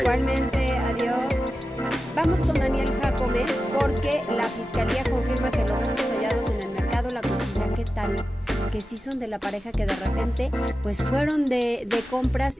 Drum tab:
HH |x-x-x-x-xxx-x-x-|x-x-x-x-xxx-x-x-|x-x-xxx-xxx-xxx-|x-x-x-x-xxx-x-x-|
CP |------------x---|------x--------x|------x---------|------x--------x|
SD |------------o---|------o-----o--o|------o-------oo|------o-----o--o|
BD |o--o----o-----o-|o--o----o-------|o--o----oo-oo---|----------------|

HH |x-x-x-x-xxx-x-x-|
CP |------------x---|
SD |------------o---|
BD |----------------|